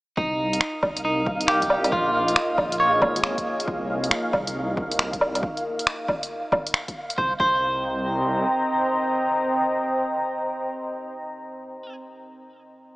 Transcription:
0.17 C2 D#4 A#4 D#5 F5, kick
0.53 closed hi-hat
0.61 finger snap
0.83 C2, kick, low woodblock
0.97 closed hi-hat
1.05 D#4
1.26 kick
1.41 closed hi-hat
1.48 G4, finger snap
1.62 kick, closed hi-hat
1.70 low woodblock
1.84 closed hi-hat, low woodblock
1.92 A#1 A#3 F4 G#4 C#5, kick
2.28 closed hi-hat
2.36 finger snap
2.58 A#1, kick, low woodblock
2.72 closed hi-hat
2.80 C#5
3.02 G#1, kick, low woodblock
3.16 closed hi-hat
3.24 finger snap
3.38 kick, closed hi-hat
3.60 closed hi-hat
3.68 C2 D#4 A#4, kick
4.04 closed hi-hat
4.11 finger snap
4.33 C2, kick, low woodblock
4.47 closed hi-hat
4.77 kick
4.91 closed hi-hat
4.99 finger snap
5.13 kick, closed hi-hat
5.21 low woodblock
5.35 closed hi-hat, low woodblock
5.43 kick
5.57 closed hi-hat
5.79 closed hi-hat
5.87 finger snap
6.08 kick, low woodblock
6.23 closed hi-hat
6.52 kick, low woodblock
6.67 closed hi-hat
6.74 finger snap
6.88 kick, closed hi-hat
7.10 closed hi-hat
7.18 C2 C4 C5 D#5 G5 A#5, kick
7.40 C2 C5, kick

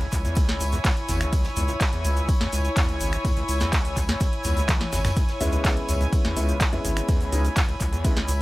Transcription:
Already playing: E4 C#5 G#5 C#6
0.01 C#2, closed hi-hat
0.12 C#2, kick, clap, open hi-hat, tambourine, shaker
0.25 E2, closed hi-hat, shaker
0.35 C#2, kick, closed hi-hat, ride, tambourine, shaker
0.49 snare, closed hi-hat
0.60 B1 C#2, open hi-hat, tambourine, shaker
0.72 E2, closed hi-hat, shaker
0.84 C#2, kick, snare, clap, closed hi-hat, ride, tambourine, shaker
0.97 closed hi-hat
1.08 G#1 E2, snare, open hi-hat, tambourine, shaker
1.21 C#2, finger snap, closed hi-hat, shaker
1.33 kick, closed hi-hat, ride, tambourine, shaker
1.44 B1, snare, closed hi-hat
1.56 C#2 E2, open hi-hat, tambourine, shaker
1.68 C#2, closed hi-hat, shaker
1.81 kick, snare, clap, closed hi-hat, ride, tambourine, shaker
1.93 E2, closed hi-hat
2.04 C#2, open hi-hat, tambourine, shaker
2.17 closed hi-hat, shaker
2.29 B1, kick, closed hi-hat, ride, tambourine, shaker
2.41 E2, snare, closed hi-hat
2.52 C#2, open hi-hat, tambourine, shaker
2.65 closed hi-hat, shaker
2.76 E2, kick, snare, clap, closed hi-hat, ride, tambourine, shaker
2.89 C#2, closed hi-hat
3.00 G#1, open hi-hat, tambourine, shaker
3.13 B1, finger snap, closed hi-hat, shaker
3.25 E2, kick, closed hi-hat, ride, tambourine, shaker
3.37 C#2, closed hi-hat
3.48 C#2, open hi-hat, tambourine, shaker
3.60 E2, snare, closed hi-hat, shaker
3.73 C#2, kick, snare, clap, closed hi-hat, ride, tambourine, shaker
3.85 open hi-hat
3.97 B1 C#2, kick, clap, open hi-hat, tambourine, shaker
4.08 E2, snare, closed hi-hat, shaker
4.20 C#2, kick, closed hi-hat, ride, tambourine, shaker
4.33 closed hi-hat
4.44 C#2 E2, open hi-hat, tambourine, shaker
4.57 C#2, closed hi-hat, shaker
4.68 finger snap, kick, snare, clap, closed hi-hat, high tom, ride, tambourine, shaker
4.81 B1, snare, closed hi-hat, high tom
4.92 G#1 E2, snare, open hi-hat, tambourine, shaker
5.05 C#2, finger snap, snare, closed hi-hat, mid tom, tambourine, shaker
5.16 C#2, kick, closed hi-hat, ride, tambourine, shaker
5.29 snare, closed hi-hat
5.41 C#2 E2 G#3 B3 C#4 E4, open hi-hat, tambourine, shaker
5.53 C#2, closed hi-hat, shaker
5.64 kick, snare, clap, closed hi-hat, ride, tambourine, shaker
5.77 B1, closed hi-hat
5.89 C#2 E2, open hi-hat, tambourine, shaker
6.01 C#2, closed hi-hat, shaker
6.13 kick, closed hi-hat, ride, tambourine, shaker
6.25 E2, snare, closed hi-hat
6.36 C#2 G#3 B3 C#4 E4, open hi-hat, tambourine, shaker
6.49 B5, closed hi-hat, shaker
6.60 B1, kick, snare, clap, closed hi-hat, ride, tambourine, shaker
6.73 E2 G#3 B3 C#4 E4, closed hi-hat
6.85 G#1 C#2, open hi-hat, tambourine, shaker
6.97 finger snap, closed hi-hat, shaker
7.08 E2, kick, closed hi-hat, ride, tambourine, shaker
7.21 C#2, closed hi-hat
7.32 C#2 G#3 B3 C#4 D#4, open hi-hat, tambourine, shaker
7.45 B1, closed hi-hat, shaker
7.56 E2, kick, snare, clap, closed hi-hat, ride, tambourine, shaker
7.69 C#2, closed hi-hat
7.80 C#2, kick, clap, open hi-hat, tambourine, shaker
7.93 E2, closed hi-hat, shaker
8.04 C#2 G#3 B3 C#4 E4, kick, closed hi-hat, ride, tambourine, shaker
8.17 snare, closed hi-hat
8.28 B1 C#2, open hi-hat, tambourine, shaker

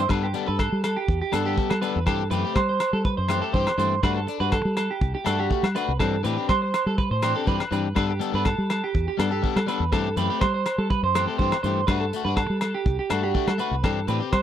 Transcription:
0.09 G2 G3 B3 D4 A4 B4, kick, cross-stick, low agogo
0.23 G4
0.34 G3 B3 D4 A4, closed hi-hat
0.46 G2 A4 B4, muted clean electric guitar stroke
0.59 A4, kick, cross-stick, low agogo
0.72 G3
0.84 A4, cross-stick, closed hi-hat, low agogo
0.97 G4
1.08 E2, kick
1.22 G4
1.32 G2 G3 B3 D4 A4, cross-stick, closed hi-hat, low agogo
1.45 B3 D4 G4 A4
1.56 G3 B3 A4, kick
1.70 G3 A4, cross-stick, low agogo
1.82 G3 B3 D4 A4 B4, closed hi-hat
1.96 E2
2.06 G2 E3 C4 G4 A4, muted clean electric guitar stroke, kick, cross-stick, low agogo
2.30 F#2 E3 A3 C4 G4 B4, closed hi-hat
2.45 A3 C4 G4
2.56 G3 C5, kick, cross-stick, low agogo
2.69 C5
2.80 cross-stick, closed hi-hat, low agogo
2.93 G3 A4
3.05 B4, kick
3.17 F#2 C5
3.28 E3 A3 C4 G4, cross-stick, closed hi-hat, low agogo
3.42 A3 G4 A4
3.53 G2 E3 C4 G4 C5, muted clean electric guitar stroke, kick
3.67 cross-stick, low agogo
3.78 G2 E3 A3 C4 C5, closed hi-hat
4.03 G2 A3 D4 F#4 B4, kick, cross-stick, low agogo
4.16 A4
4.27 D4, muted clean electric guitar stroke, closed hi-hat
4.40 G2 D4 F#4 B4
4.52 A4, kick, cross-stick, low agogo
4.65 G3
4.77 A4, cross-stick, closed hi-hat, low agogo
4.91 G4
5.01 C2, kick
5.15 G4
5.25 G2 A3 D4 F#4 A4, cross-stick, closed hi-hat, low agogo
5.38 D4 F#4 G4
5.50 A3 F#4, kick
5.63 G3, cross-stick, low agogo
5.75 A3 D4 F#4 B4, closed hi-hat
5.88 C2
5.99 G2 E3 C4 D4 A4, muted clean electric guitar stroke, kick, cross-stick, low agogo
6.23 A2 E3 C4 D4 G4 B4, closed hi-hat
6.37 C4 D4 G4
6.49 G3 C5, kick, cross-stick, low agogo
6.62 C5
6.74 cross-stick, closed hi-hat, low agogo
6.86 G3 A4
6.98 B4, kick
7.11 A2 C5
7.22 E3 C4 D4 G4, cross-stick, closed hi-hat, low agogo
7.35 C4 D4 G4 A4
7.46 G2 E3 C4 D4 G4 B4, kick
7.60 cross-stick, low agogo
7.71 G2 E3 C4 D4 G4 B4, closed hi-hat
7.95 G2 G3 B3 D4 A4 B4, kick, cross-stick, low agogo
8.10 G4
8.20 G3 B3 D4 A4, closed hi-hat
8.33 G2 B3 D4 A4 B4
8.45 A4, kick, cross-stick, low agogo
8.58 G3
8.70 A4, cross-stick, closed hi-hat, low agogo
8.84 G4
8.95 E2, kick
9.08 G4
9.17 G2 G3 B3 D4 A4, cross-stick, closed hi-hat, low agogo
9.31 G4 A4, muted clean electric guitar stroke
9.42 G3 B3 D4 A4, kick
9.56 G3 A4, cross-stick, low agogo
9.67 G3 B3 D4 A4 B4, closed hi-hat
9.80 E2
9.92 G2 E3 A3 C4 G4 A4, kick, cross-stick, low agogo
10.17 F#2 E3 A3 C4 G4 B4, closed hi-hat
10.30 A3 C4 G4
10.41 G3 C5, kick, cross-stick, low agogo
10.54 C5
10.66 cross-stick, closed hi-hat, low agogo
10.78 G3 A4
10.90 B4, kick
11.03 F#2 C5
11.15 E3 A3 C4 G4, cross-stick, closed hi-hat, low agogo
11.27 A3 C4 G4 A4
11.38 G2 E3 A3 C4 G4 C5, kick
11.52 cross-stick, low agogo
11.63 G2 E3 A3 G4 C5, muted clean electric guitar stroke, closed hi-hat
11.87 G2 A3 D4 F#4 B4, kick, cross-stick, low agogo
12.00 A4
12.13 A3 F#4, closed hi-hat
12.25 G2 D4 F#4 B4
12.36 A4, kick, cross-stick, low agogo
12.50 G3
12.61 A4, cross-stick, closed hi-hat, low agogo
12.74 G4
12.86 C2, kick
12.99 G4
13.10 G2 A3 D4 F#4 A4, cross-stick, closed hi-hat, low agogo
13.23 D4 F#4 G4
13.34 A3 D4 F#4, kick
13.47 G3 A4, cross-stick, low agogo
13.58 A3 F#4 B4, muted clean electric guitar stroke, closed hi-hat
13.71 C2
13.84 G2 E3 C4 D4 G4 A4, kick, cross-stick, low agogo
14.08 A2 E3 C4 D4 G4 B4, closed hi-hat
14.20 C4 G4
14.32 G3 C5, kick, cross-stick, low agogo

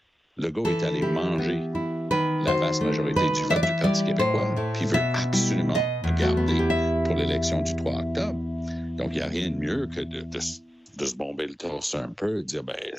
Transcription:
0.65 E3 A4
1.02 E4 G4
1.38 B3
1.75 E4
2.11 D#3 B4
2.47 F#4 C5
2.81 A3
3.16 D#4 B4
3.50 E3 E5
3.56 D5
3.63 E5
3.84 G3 E4 D5
4.19 A2 C5
4.56 A3 E4
4.94 B2 E5
5.33 G3 E4
5.75 B2 D#5
6.04 E2
6.22 A3 F#4
6.37 B3
6.48 E4
6.59 G4
6.70 E5

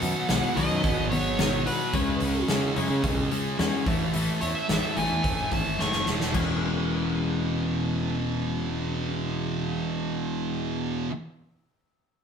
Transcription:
Already playing: F#5
0.02 F#2 B2 D#3 F#3 B3, open hi-hat
0.28 B1 B2 D#3 F#3 B3, snare, open hi-hat
0.56 B1 B2 D#3 F#3 B3 D#5, open hi-hat
0.71 F#2
0.84 G#1 B2 D#3 F#3 B3, kick, open hi-hat
1.10 B2 D#3 F#3 B3 C#5, open hi-hat
1.39 B2 D#3 F#3 B3, snare, open hi-hat
1.66 B2 D#3 F#3 B3 B4, open hi-hat
1.94 C#2 C#3 G#3 C#4, kick, open hi-hat
2.20 C#2 C#3 G#3 C#4, open hi-hat
2.48 C#3 G#3 C#4, snare, open hi-hat
2.75 F#2 C#3 G#3 C#4, open hi-hat
2.90 C#3
3.03 B1 C#3 G#3 C#4, kick, open hi-hat
3.31 C#3 G#3 C#4, open hi-hat
3.58 E2 C#3 G#3 C#4, snare, open hi-hat
3.86 A1 A2 E3 A3, kick, open hi-hat
4.13 A2 E3 A3, open hi-hat
4.41 E2 A2 E3 A3 C#5, open hi-hat
4.55 E5
4.69 A1 A2 E3 A3, snare, open hi-hat
4.96 A1 A2 E3 A3 G#5, open hi-hat
5.12 E2
5.23 F#1 A2 E3 A3, kick, open hi-hat
5.51 G#1 A2 E3 A3 A5, kick, open hi-hat
5.78 F#1 A2 E3 A3 C#6, snare
5.92 snare
6.06 E1 A2 E3 A3, snare
6.21 snare
6.33 E1 E2 B2 E3 G#3 C#4 G#4, kick, crash
6.37 E3 B4

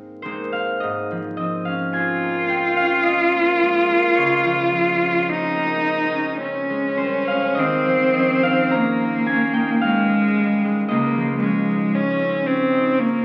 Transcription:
Already playing: G#2 G#3 A#3 C4 D#4
0.22 G#3 A#3 C4 D#4 C5
0.52 F5
0.80 G#2 D#5
1.11 F3
1.37 C4 D#5
1.65 C#4 F5
1.93 C4 F4 G#5
2.23 A#3
2.49 C4 G5
2.77 C#4 F5
3.03 C4 D#5
3.34 A#3
3.62 G#3
3.89 A#3
4.15 C#2 C#5
4.44 F3
4.73 C4
5.01 C#4
5.28 C4 D#4
5.55 A#3
5.84 C4
6.12 C#4
6.40 C4 C#4
6.70 G#3
6.97 G3 C5
7.27 G#3 F5
7.55 D#2 D#5
7.60 C4
7.86 F3
8.14 C#4 D#5
8.43 D#4 F5
8.71 C#4 A#5
8.75 A#3
9.02 C4
9.26 C#4 G#5
9.54 D#4 G5
9.81 G#3 C#4 F5
10.09 G#3
10.37 G3
10.64 G#3
10.88 C#2 A#3 D#5
11.16 F3
11.39 G#3 C#4
11.69 D#4
11.94 C#4
12.20 C4
12.47 C4 C#4
12.72 D#4
12.98 A#3 C#4

